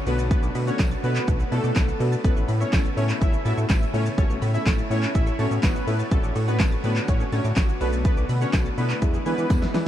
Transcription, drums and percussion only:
0.07 open hi-hat, shaker
0.19 shaker
0.31 kick, closed hi-hat, shaker
0.43 shaker
0.55 open hi-hat, shaker
0.68 shaker
0.79 kick, snare, clap, closed hi-hat, tambourine, shaker
0.91 shaker
1.04 open hi-hat, shaker
1.16 clap, shaker
1.28 kick, closed hi-hat, shaker
1.40 shaker
1.52 open hi-hat, shaker
1.64 shaker
1.76 kick, snare, clap, closed hi-hat, tambourine, shaker
1.89 shaker
2.00 open hi-hat, shaker
2.12 shaker
2.24 kick, closed hi-hat, shaker
2.37 shaker
2.49 open hi-hat, shaker
2.61 shaker
2.73 kick, snare, clap, closed hi-hat, tambourine, shaker
2.85 shaker
2.97 open hi-hat, shaker
3.09 clap, shaker
3.22 kick, closed hi-hat, shaker
3.33 shaker
3.46 open hi-hat, shaker
3.58 shaker
3.69 kick, snare, clap, closed hi-hat, tambourine, shaker
3.82 shaker
3.94 open hi-hat, shaker
4.06 shaker
4.18 kick, closed hi-hat, shaker
4.30 shaker
4.42 open hi-hat, shaker
4.55 shaker
4.66 kick, snare, clap, closed hi-hat, tambourine, shaker
4.79 shaker
4.91 open hi-hat, shaker
5.03 clap, shaker
5.15 kick, closed hi-hat, shaker
5.27 shaker
5.39 open hi-hat, shaker
5.51 shaker
5.63 kick, snare, clap, closed hi-hat, tambourine, shaker
5.76 shaker
5.88 open hi-hat, shaker
6.00 shaker
6.12 kick, closed hi-hat, shaker
6.24 shaker
6.36 open hi-hat, shaker
6.48 shaker
6.60 kick, snare, clap, closed hi-hat, tambourine, shaker
6.72 shaker
6.84 open hi-hat, shaker
6.96 clap, shaker
7.08 kick, closed hi-hat, shaker
7.20 shaker
7.32 open hi-hat, shaker
7.45 shaker
7.56 kick, snare, clap, closed hi-hat, tambourine, shaker
7.69 shaker
7.81 open hi-hat, shaker
7.93 shaker
8.05 kick, closed hi-hat, shaker
8.17 shaker
8.29 open hi-hat, shaker
8.42 shaker
8.53 kick, snare, clap, closed hi-hat, tambourine, shaker
8.65 shaker
8.78 open hi-hat, shaker
8.90 clap, shaker
9.02 kick, closed hi-hat, shaker
9.14 shaker
9.26 open hi-hat, shaker
9.38 shaker
9.50 kick, snare, closed hi-hat, tambourine, shaker
9.62 snare, shaker
9.74 snare, open hi-hat, shaker

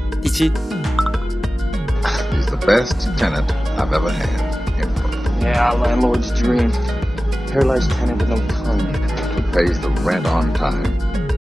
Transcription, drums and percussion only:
0.12 cross-stick, shaker
0.26 kick, high agogo, shaker
0.42 shaker
0.55 cross-stick, open hi-hat, shaker
0.70 mid tom, high agogo, shaker
0.85 kick, clap, low woodblock, shaker
1.00 shaker
1.14 cross-stick, high agogo, shaker
1.30 shaker
1.44 kick, cross-stick, shaker
1.58 high agogo, shaker
1.73 mid tom, shaker
1.88 cross-stick, shaker
2.03 low woodblock, shaker
2.17 high agogo, shaker
2.32 kick
2.47 cross-stick, shaker
2.61 high agogo, shaker
2.77 shaker
2.91 kick, cross-stick, open hi-hat, shaker
3.05 mid tom, high agogo, shaker
3.20 kick, clap, low woodblock, shaker
3.36 shaker
3.49 cross-stick, high agogo, shaker
3.65 shaker
3.79 kick, cross-stick, shaker
3.94 high agogo, shaker
4.08 mid tom, open hi-hat, shaker
4.24 kick, cross-stick, shaker
4.38 low woodblock, shaker
4.52 high agogo, shaker
4.67 kick, shaker
4.83 cross-stick, shaker
4.96 kick, high agogo, shaker
5.12 shaker
5.26 cross-stick, shaker
5.41 mid tom, high agogo, shaker
5.55 kick, clap, low woodblock, shaker
5.71 shaker
5.85 cross-stick, high agogo, shaker
6.01 shaker
6.14 kick, cross-stick, shaker
6.29 high agogo, shaker
6.43 mid tom, shaker
6.59 cross-stick, shaker
6.73 low woodblock, shaker
6.88 high agogo, shaker
7.02 kick
7.18 cross-stick, shaker
7.32 high agogo, shaker
7.47 shaker
7.61 kick, cross-stick, open hi-hat, shaker
7.76 mid tom, high agogo, shaker
7.91 kick, clap, low woodblock, shaker
8.06 shaker
8.20 cross-stick, high agogo, shaker
8.36 shaker
8.49 kick, cross-stick, shaker
8.64 high agogo, shaker
8.79 mid tom, shaker
8.94 kick, cross-stick, shaker
9.08 low woodblock, shaker
9.23 high agogo, shaker
9.38 kick
9.53 cross-stick, shaker
9.67 kick, high agogo, shaker
9.83 shaker
9.96 cross-stick, open hi-hat, shaker
10.11 mid tom, high agogo, shaker
10.26 kick, clap, low woodblock, shaker
10.41 shaker
10.55 cross-stick, high agogo, shaker
10.71 shaker
10.85 kick, cross-stick, shaker
11.00 high agogo, shaker
11.14 mid tom, shaker
11.29 cross-stick, shaker

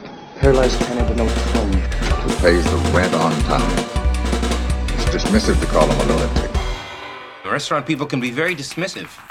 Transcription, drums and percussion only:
0.43 kick, ride
0.53 snare
0.63 snare, ride
0.72 snare
0.81 snare, ride
0.90 snare
0.99 kick, ride
1.08 kick
1.18 ride
1.27 snare
1.36 snare, ride
1.46 snare
1.55 snare, ride
1.72 kick, ride
1.92 ride
2.01 snare
2.10 kick, ride
2.28 snare, open hi-hat
2.39 kick
2.66 snare, ride
2.75 snare
2.84 snare, ride
2.94 snare
3.03 snare, ride
3.12 snare, ride
3.21 snare, ride
3.31 snare, ride
3.39 kick, ride, tambourine
3.49 snare
3.59 snare, ride, tambourine
3.68 snare
3.77 snare, ride, tambourine
3.87 snare
3.96 kick, ride, tambourine
4.05 kick
4.14 ride, tambourine
4.24 snare
4.32 snare, ride, tambourine
4.43 snare, ride
4.51 snare, ride, tambourine
4.70 kick, ride, tambourine
4.88 ride, tambourine
4.98 snare
5.07 kick, snare, ride, tambourine
5.25 snare, open hi-hat, tambourine
5.34 kick
5.44 ride, tambourine
5.53 kick, snare
5.62 ride, tambourine
5.72 snare
5.81 snare, ride, tambourine
5.90 snare, ride
5.99 snare, ride, tambourine
6.09 snare, ride
6.18 snare, ride, tambourine
6.36 kick, snare
6.55 kick, crash

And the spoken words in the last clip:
Paralyzed tenant with no tongue. Who pays the rent on time. It's dismissive to call him a lunatic. Restaurant people can be very dismissive.